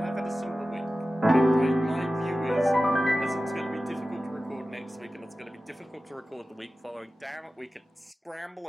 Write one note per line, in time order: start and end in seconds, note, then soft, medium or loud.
0.00 1.26 E2 soft
0.00 1.24 E3 soft
0.00 1.27 G#3 soft
0.00 1.27 D4 soft
0.00 1.28 F4 soft
0.00 0.83 G#5 medium
1.22 4.82 A2 medium
1.22 4.85 E3 soft
1.29 4.88 B3 soft
1.29 4.92 C4 soft
1.29 4.85 A5 medium
1.34 4.94 G4 medium
2.49 6.05 B4 soft
2.56 6.12 D5 soft
2.65 6.21 G5 soft
2.74 6.30 B5 soft
2.84 6.40 D6 soft
2.95 6.51 G6 soft
3.06 6.62 B6 soft